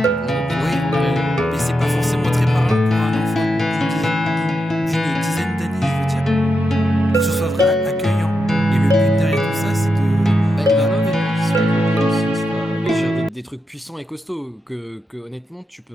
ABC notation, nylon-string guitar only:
X:1
M:6/8
L:1/16
Q:3/8=45
K:A
V:1 name="Nylon-string guitar" clef=bass
E,, C, E, C C, E, E,, B,, D, G, B,, D, | A,, E, C E E, C E, E C E E, C | F,,2 C,2 A,2 C4 F2 | G,,2 E,2 E2 E,4 G,,2 |
A,,2 E,2 A,2 C4 E2 |]